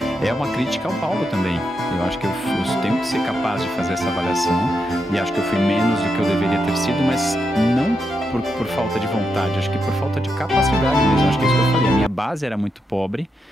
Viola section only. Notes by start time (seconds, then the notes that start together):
0.00 C4
0.21 C4
0.44 C4
0.66 C4
0.88 C4
1.11 D4
1.33 D4
1.56 D4
1.78 D4
2.00 D4
2.22 D4
2.44 C4
2.67 C4
2.89 C4
3.11 C4
3.34 C4
3.56 C4
3.78 C4
4.00 C4
4.22 C4
4.45 C4
4.67 C4
4.89 C4
5.11 D4
7.78 C4
10.05 D4
10.50 C4
11.40 C4
11.85 A3